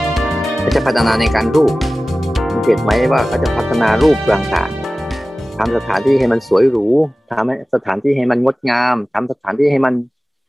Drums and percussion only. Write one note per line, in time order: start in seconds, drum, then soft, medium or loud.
0.02 closed hi-hat soft
0.02 high conga medium
0.16 kick loud
0.16 closed hi-hat medium
0.16 muted conga soft
0.16 low conga medium
0.31 closed hi-hat medium
0.43 closed hi-hat medium
0.43 muted conga soft
0.58 closed hi-hat medium
0.70 kick loud
0.70 snare loud
0.70 muted conga soft
0.85 closed hi-hat soft
0.99 open hi-hat medium
0.99 muted conga soft
0.99 high conga medium
0.99 low conga medium
1.12 closed hi-hat soft
1.12 low conga medium
1.26 kick loud
1.26 closed hi-hat medium
1.41 closed hi-hat soft
1.54 closed hi-hat medium
1.54 muted conga soft
1.54 high conga medium
1.68 closed hi-hat medium
1.68 high conga medium
1.81 kick loud
1.81 snare loud
1.81 muted conga soft
1.95 closed hi-hat soft
2.08 closed hi-hat medium
2.08 muted conga soft
2.08 high conga loud
2.23 closed hi-hat soft
2.23 high conga medium
2.35 kick loud
2.35 closed hi-hat medium
2.35 muted conga soft
2.35 low conga medium
2.50 closed hi-hat soft
2.63 closed hi-hat medium
2.78 closed hi-hat soft
2.91 kick loud
2.91 snare loud
3.04 closed hi-hat soft
3.18 open hi-hat medium
3.18 muted conga soft
3.18 high conga medium
3.18 low conga medium
3.31 closed hi-hat soft
3.31 low conga medium
3.45 kick loud
3.45 closed hi-hat medium
3.45 muted conga soft
3.60 closed hi-hat medium
3.73 closed hi-hat medium
3.73 muted conga soft
3.73 high conga medium
3.87 closed hi-hat medium
3.87 high conga medium
4.01 kick loud
4.01 snare loud
4.14 closed hi-hat soft
4.27 closed hi-hat medium
4.27 muted conga soft
4.27 high conga medium
4.43 snare soft
4.43 closed hi-hat soft
4.56 kick loud
4.56 closed hi-hat medium
4.56 muted conga soft
4.56 low conga medium
4.71 closed hi-hat soft
4.84 closed hi-hat medium
4.84 muted conga soft
4.98 closed hi-hat soft
5.11 kick loud
5.11 snare loud
5.25 closed hi-hat soft
5.38 open hi-hat medium
5.38 muted conga soft
5.38 high conga medium
5.38 low conga medium
5.52 closed hi-hat soft
5.66 kick loud
5.66 closed hi-hat medium
5.66 muted conga soft
5.80 closed hi-hat medium
5.92 closed hi-hat medium
5.92 muted conga soft
5.92 high conga medium
6.07 closed hi-hat medium
6.07 high conga medium
6.20 kick loud
6.20 snare loud
6.34 closed hi-hat soft
6.46 closed hi-hat medium
6.46 high conga medium
6.62 snare soft
6.62 closed hi-hat medium
6.75 kick loud
6.75 closed hi-hat medium
6.75 muted conga soft
6.75 low conga medium
6.89 closed hi-hat soft
7.02 closed hi-hat medium
7.02 muted conga soft
7.16 closed hi-hat soft
7.30 kick loud
7.30 snare loud
7.44 closed hi-hat soft
7.58 open hi-hat medium
7.58 high conga medium
7.58 low conga medium
7.71 closed hi-hat medium